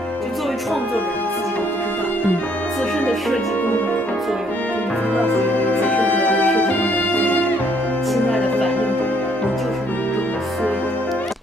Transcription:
Already playing: grand piano F2 F4, cello C4, violin C5
0.20 grand piano G#3
0.46 grand piano F4
0.67 violin G#3 G#5, viola F4, cello G#4, grand piano C5
0.92 grand piano F4
1.14 grand piano G#3
1.37 grand piano F4
1.56 violin G#3 F5, grand piano D#4, cello F4, viola G#4
1.79 grand piano F4
2.00 grand piano G#3, viola G4
2.22 grand piano F4
2.42 grand piano F2, cello D#4, viola G#4, violin D#5
2.64 grand piano F4
2.83 grand piano G#3
3.03 grand piano F4
3.24 violin A#3 C#5, cello C#4, viola A#4, grand piano A#4
3.46 grand piano F4
3.66 grand piano G#3
3.87 grand piano F4
4.07 violin A#3, grand piano D#4, viola G#4
4.28 grand piano F4
4.48 grand piano G#3, cello A#3, viola F4, violin A#4
4.69 grand piano F4
4.90 grand piano A#2, cello C4, viola E4, violin C5
5.12 grand piano E4
5.35 grand piano G3, viola G4
5.60 grand piano E4
5.82 violin C4 G5, viola F4, cello G4, grand piano C5
6.06 grand piano E4
6.27 grand piano G3, viola E4
6.49 grand piano E4
6.69 grand piano G#2, violin C4 F5, cello F4, viola F4
6.91 grand piano F4
7.13 grand piano G#3, viola C#4
7.36 grand piano F4
7.58 grand piano C2, cello C4, viola C4, violin C5
7.83 grand piano F4
8.07 grand piano G#3
8.30 grand piano F4
8.53 violin G#3, viola C4, grand piano C5
8.76 grand piano F4
8.99 grand piano G#3, viola D#4
9.22 grand piano F4
9.43 grand piano C2, violin G3, viola E4
9.67 grand piano E4
9.87 grand piano G3, cello A#3, viola G4, violin A#4
10.11 grand piano E4
10.34 grand piano F2, cello C4, violin C5
10.58 grand piano F4
10.83 grand piano G#3
11.07 grand piano F4
11.31 grand piano C5

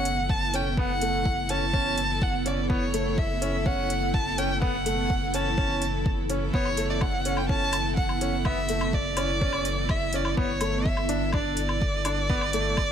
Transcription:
Already playing: sub bass F#1, ambient pad B3 E4 A4, violin F#5
0.05 closed hi-hat
0.29 violin A5, kick
0.54 grand piano C#4, violin G5, closed hi-hat
0.72 violin G5
0.77 grand piano B3, violin F#5, kick
1.01 grand piano A3, closed hi-hat
1.25 kick
1.49 grand piano C#4, violin A5, closed hi-hat
1.73 grand piano C#4, kick
1.98 closed hi-hat
2.22 violin F#5, kick
2.46 grand piano C#4, violin D5, closed hi-hat
2.70 grand piano B3, violin C#5, kick
2.94 grand piano A3, closed hi-hat
3.18 violin E5, kick
3.42 grand piano C#4, closed hi-hat
3.66 grand piano C#4, violin F#5, kick
3.90 closed hi-hat
4.14 violin A5, kick
4.38 grand piano C#4, violin G5, closed hi-hat
4.62 grand piano B3, violin F#5, kick
4.86 grand piano A3, closed hi-hat
5.10 kick
5.34 grand piano C#4, violin A5, closed hi-hat
5.58 grand piano C#4, kick
5.82 closed hi-hat
6.06 kick
6.30 grand piano C#4, closed hi-hat
6.54 sub bass F#1, grand piano B3, violin C#5, kick
6.65 low woodblock
6.77 grand piano A3, closed hi-hat
6.90 violin D5
7.01 violin F#5, kick, low woodblock
7.25 grand piano C#4, closed hi-hat
7.37 violin G5, low woodblock
7.49 grand piano C#4, violin A5, kick
7.73 closed hi-hat, low woodblock
7.96 violin F#5, kick
8.09 low woodblock
8.21 grand piano C#4, closed hi-hat
8.45 grand piano B3, violin E5, kick, low woodblock
8.69 grand piano A3, closed hi-hat
8.81 low woodblock
8.93 violin D5, kick
9.17 grand piano C#4, closed hi-hat, low woodblock
9.41 grand piano C#4, kick
9.53 low woodblock
9.65 closed hi-hat
9.89 violin E5, kick, low woodblock
10.13 grand piano C#4, violin D5, closed hi-hat
10.25 low woodblock
10.37 sub bass G1, grand piano B3, violin C#5, kick
10.61 grand piano A3, closed hi-hat, low woodblock
10.86 violin E5, kick
10.97 low woodblock
11.09 grand piano D4, closed hi-hat
11.32 grand piano D4, violin D5, kick, low woodblock
11.57 closed hi-hat
11.69 low woodblock
11.82 kick
12.05 grand piano D4, closed hi-hat, low woodblock
12.29 grand piano B3, kick
12.41 low woodblock
12.53 grand piano A3, closed hi-hat
12.77 kick, low woodblock

